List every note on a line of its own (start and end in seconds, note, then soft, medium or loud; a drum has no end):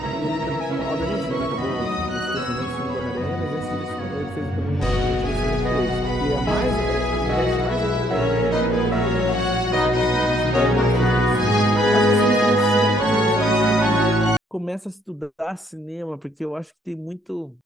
0.00 0.06 C#2 medium
0.00 0.06 C#3 medium
0.00 1.55 E3 medium
0.00 0.07 C#4 medium
0.00 1.55 E4 medium
0.00 0.07 E4 medium
0.00 1.55 A#4 medium
0.00 1.55 E5 medium
0.00 1.54 E5 medium
0.00 0.21 A#5 medium
0.11 0.15 C#3 medium
0.11 0.16 C#4 medium
0.21 0.26 C#2 medium
0.21 0.25 C#3 medium
0.21 0.25 A#3 soft
0.21 0.26 C#4 soft
0.21 0.61 A#5 medium
0.21 0.60 A#5 medium
0.30 0.34 C#3 medium
0.30 0.35 C#4 medium
0.40 0.45 C#2 medium
0.40 0.44 C#3 medium
0.40 0.45 C#4 medium
0.40 0.45 E4 medium
0.50 0.54 C#3 medium
0.50 0.55 C#4 medium
0.60 0.78 G#5 medium
0.60 0.68 G#5 medium
0.69 0.73 C#3 medium
0.69 0.75 C#4 medium
0.69 0.74 E4 medium
0.79 0.84 C#2 medium
0.79 0.83 C#3 medium
0.79 0.84 C#4 medium
0.79 1.05 A#5 medium
0.79 1.06 A#5 medium
0.89 0.93 C#3 medium
0.89 0.94 A#3 medium
0.89 0.94 C#4 medium
0.99 1.04 C#2 medium
0.99 1.03 C#3 medium
0.99 1.04 C#4 medium
0.99 1.05 E4 medium
1.06 1.12 C#3 medium
1.06 1.12 B5 medium
1.06 1.32 B5 medium
1.10 1.14 C#4 medium
1.18 1.23 C#2 medium
1.18 1.22 C#3 medium
1.18 1.24 A#3 medium
1.18 1.24 C#4 medium
1.28 1.32 C#3 medium
1.28 1.33 C#4 medium
1.28 1.33 E4 medium
1.32 1.60 C#6 medium
1.32 1.58 C#6 medium
1.38 1.43 C#2 medium
1.38 1.42 C#3 medium
1.38 1.43 C#4 medium
1.48 1.52 C#3 medium
1.48 1.53 A#3 soft
1.48 1.53 C#4 medium
1.58 1.62 D#2 medium
1.58 1.63 D#2 medium
1.58 2.33 F#3 medium
1.58 1.63 B3 medium
1.58 2.33 D#4 medium
1.58 2.37 F#4 medium
1.58 1.63 F#4 medium
1.58 2.32 D#5 medium
1.58 2.35 D#5 medium
1.58 1.86 B5 medium
1.58 1.85 B5 medium
1.67 1.71 D#2 medium
1.67 1.73 B3 soft
1.67 1.73 D#4 medium
1.77 1.81 D#2 medium
1.77 1.82 D#2 medium
1.77 1.83 B3 soft
1.84 1.91 D#2 medium
1.84 2.10 D#6 medium
1.89 1.93 B3 medium
1.89 1.93 D#4 soft
1.96 2.00 D#2 medium
1.96 2.02 D#2 medium
1.96 2.03 B3 medium
1.96 2.03 F#4 medium
2.06 2.10 D#2 soft
2.06 2.12 B3 soft
2.06 2.12 D#4 soft
2.10 2.36 F#6 medium
2.10 2.39 F#6 medium
2.25 2.30 D#2 medium
2.25 2.31 B3 medium
2.25 2.31 F#4 medium
2.35 2.40 E1 soft
2.35 2.39 E2 soft
2.35 3.16 B3 medium
2.35 2.41 B3 medium
2.35 3.17 B3 medium
2.35 2.41 C#4 medium
2.35 3.18 C#4 medium
2.35 3.16 G#4 medium
2.35 3.19 C#5 medium
2.35 3.18 C#5 medium
2.35 2.63 E6 medium
2.35 2.65 E6 medium
2.45 2.50 E2 soft
2.45 2.51 B3 medium
2.55 2.61 E1 medium
2.55 2.60 E2 medium
2.55 2.61 B3 medium
2.55 2.61 E4 medium
2.62 2.70 E2 soft
2.62 2.90 C#6 medium
2.62 2.91 C#6 medium
2.67 2.71 B3 medium
2.67 2.71 C#4 medium
2.75 2.81 E1 soft
2.75 2.80 E2 soft
2.75 2.81 B3 medium
2.86 2.90 E2 medium
2.86 2.92 B3 medium
2.86 2.92 E4 medium
2.86 3.19 B5 medium
2.90 3.17 B5 medium
2.96 3.02 E1 soft
2.96 3.00 E2 soft
2.96 3.02 B3 soft
2.96 3.02 C#4 medium
3.06 3.11 E2 soft
3.06 3.12 B3 soft
3.17 3.22 F#1 medium
3.17 3.21 F#2 medium
3.17 3.75 F#2 medium
3.17 4.02 B3 medium
3.17 3.22 B3 medium
3.17 3.98 B3 medium
3.17 3.98 D#4 medium
3.17 3.22 D#4 medium
3.17 4.61 F#4 medium
3.17 3.98 B4 medium
3.17 4.00 D#5 medium
3.17 4.61 F#5 medium
3.27 3.32 F#2 soft
3.27 3.33 B3 soft
3.37 3.43 F#1 soft
3.37 3.42 F#2 soft
3.37 3.43 F#3 soft
3.37 3.43 B3 soft
3.48 3.52 F#2 soft
3.48 3.53 B3 soft
3.58 3.63 F#1 medium
3.58 3.62 F#2 medium
3.58 3.63 B3 medium
3.58 3.63 D#4 medium
3.68 3.72 F#2 soft
3.68 3.73 B3 soft
3.88 3.93 F#2 medium
3.88 3.94 B3 medium
3.88 3.94 D#4 medium
3.99 4.04 F#1 soft
3.99 4.03 F#2 soft
3.99 4.06 F#2 soft
3.99 4.04 A#3 soft
3.99 4.61 A#3 medium
3.99 4.61 A#3 soft
3.99 4.60 C#4 medium
3.99 4.04 C#4 soft
3.99 4.60 C#5 medium
3.99 4.61 C#5 soft
4.07 4.13 F#2 soft
4.07 4.14 A#3 soft
4.14 4.21 F#2 soft
4.19 4.24 F#1 medium
4.19 4.23 F#2 medium
4.19 4.29 F#2 soft
4.19 4.24 A#3 medium
4.19 4.24 F#4 medium
4.29 4.34 F#2 soft
4.29 4.36 F#2 soft
4.29 4.34 A#3 soft
4.29 4.34 C#4 soft
4.37 4.45 F#1 soft
4.37 4.44 F#2 medium
4.37 4.44 F#2 soft
4.37 4.44 A#3 medium
4.45 4.52 F#2 medium
4.50 4.54 F#2 medium
4.50 4.59 F#2 medium
4.50 4.55 A#3 medium
4.50 4.55 F#4 medium
4.60 4.66 F#1 soft
4.60 4.64 F#2 soft
4.60 4.67 F#2 medium
4.60 4.65 A#3 soft
4.60 4.65 C#4 soft
4.68 4.75 F#2 medium
4.68 4.75 F#2 soft
4.68 4.76 A#3 soft
4.81 8.07 B1 medium
4.81 8.06 B2 medium
4.81 5.40 B2 loud
4.81 6.43 D#3 medium
4.81 6.43 B3 medium
4.81 4.97 B3 medium
4.81 5.20 F#4 medium
4.81 5.21 F#4 medium
4.81 5.21 B4 medium
4.81 4.96 D#5 medium
4.81 5.25 D#5 medium
4.81 5.20 F#5 loud
4.81 concert bass drum medium
4.81 crash medium
5.23 5.64 G#4 medium
5.23 6.04 G#4 medium
5.23 5.64 G#4 medium
5.23 5.64 E5 medium
5.23 5.65 G#5 loud
5.65 5.79 B3 medium
5.65 6.05 F#4 medium
5.65 6.06 F#4 medium
5.65 6.05 D#5 medium
5.65 5.79 D#5 medium
5.65 6.05 F#5 loud
6.05 6.47 F#4 medium
6.05 6.46 B4 medium
6.05 6.48 F#5 medium
6.05 6.47 B5 loud
6.46 7.04 B2 loud
6.46 8.07 E3 medium
6.46 6.61 G#3 medium
6.46 9.69 E4 medium
6.46 6.87 G#4 medium
6.46 6.66 G#4 loud
6.46 6.66 E5 medium
6.46 6.61 E5 medium
6.46 6.66 G#5 loud
6.67 7.28 G#4 loud
6.67 7.28 G#4 medium
6.67 7.31 E5 loud
6.67 7.28 G#5 loud
6.87 7.27 B4 loud
7.29 7.43 G#3 medium
7.29 7.69 F#4 medium
7.29 7.70 A#4 medium
7.29 7.69 D#5 loud
7.29 7.43 E5 medium
7.29 7.70 F#5 loud
7.68 8.10 E4 medium
7.68 8.11 E4 medium
7.68 8.09 G#4 medium
7.68 8.09 B4 medium
7.68 8.10 E5 loud
8.09 9.73 A#1 medium
8.09 9.73 A#2 medium
8.09 8.25 F#3 medium
8.09 11.32 F#3 medium
8.09 8.51 C#4 loud
8.09 8.52 C#4 loud
8.09 8.90 A#4 loud
8.09 8.50 A#4 medium
8.09 8.51 C#5 loud
8.09 8.25 E5 medium
8.51 8.71 D#4 loud
8.51 8.61 D#4 medium
8.51 8.73 B4 loud
8.51 8.59 D#5 loud
8.71 8.91 B3 loud
8.71 8.92 B3 medium
8.71 8.93 G#4 medium
8.71 8.91 B4 loud
8.92 9.06 F#3 medium
8.92 9.32 C#4 medium
8.92 9.33 C#4 loud
8.92 9.71 F#4 loud
8.92 9.32 A#4 loud
8.92 9.31 C#5 loud
8.92 9.06 E5 medium
9.32 9.73 F#4 loud
9.32 9.72 F#4 loud
9.32 9.74 C#5 loud
9.32 9.73 F#5 loud
9.72 11.33 B1 loud
9.72 11.32 B2 loud
9.72 9.87 F#3 medium
9.72 9.93 D#4 loud
9.72 9.92 D#4 loud
9.72 12.96 D#4 medium
9.72 10.52 F#4 loud
9.72 9.93 B4 loud
9.72 9.87 D#5 loud
9.72 9.81 D#5 loud
9.93 10.53 D#4 loud
9.93 10.27 B4 loud
9.93 10.53 D#5 loud
10.54 10.69 F#3 loud
10.54 10.75 C#4 loud
10.54 10.95 G#4 loud
10.54 10.60 A#4 loud
10.54 10.62 C#5 loud
10.54 10.69 D#5 loud
10.75 10.84 A#3 loud
10.75 10.95 A#3 loud
10.75 10.81 F#4 loud
10.75 10.95 A#4 loud
10.94 11.36 B3 loud
10.94 11.35 B3 loud
10.94 11.76 F#4 loud
10.94 11.35 F#4 loud
10.94 11.36 B4 loud
11.35 13.00 G#1 loud
11.35 12.99 G#2 loud
11.35 12.96 B3 loud
11.35 11.76 G#4 loud
11.35 11.77 G#4 loud
11.35 11.76 D#5 loud
11.35 12.96 D#5 loud
11.35 11.75 G#5 loud
11.76 12.17 G#4 loud
11.76 12.18 B4 loud
11.76 12.17 B4 loud
11.76 12.17 G#5 loud
11.76 12.17 B5 loud
12.17 12.59 G#4 loud
12.17 12.58 G#4 loud
12.17 12.82 B4 loud
12.17 12.58 D#5 loud
12.17 12.58 G#5 loud
12.59 12.99 B4 loud
12.59 13.00 B4 loud
12.59 12.99 G#5 loud
12.59 12.99 B5 loud
12.99 14.37 A1 loud
12.99 14.37 A2 medium
12.99 14.37 C#4 loud
12.99 14.37 C#4 medium
12.99 14.37 F#4 loud
12.99 13.39 A4 loud
12.99 13.40 C#5 loud
12.99 14.37 F#5 loud
12.99 13.39 A5 loud
12.99 13.40 C#6 loud
13.39 13.80 F#4 loud
13.39 13.81 D#5 loud
13.39 13.83 B5 loud
13.39 13.81 D#6 loud
13.80 14.37 E4 medium
13.80 14.22 C#5 loud
13.80 14.21 A5 loud
13.80 14.23 C#6 loud
14.22 14.37 F#5 loud
14.22 14.37 C#6 loud
14.22 14.37 F#6 loud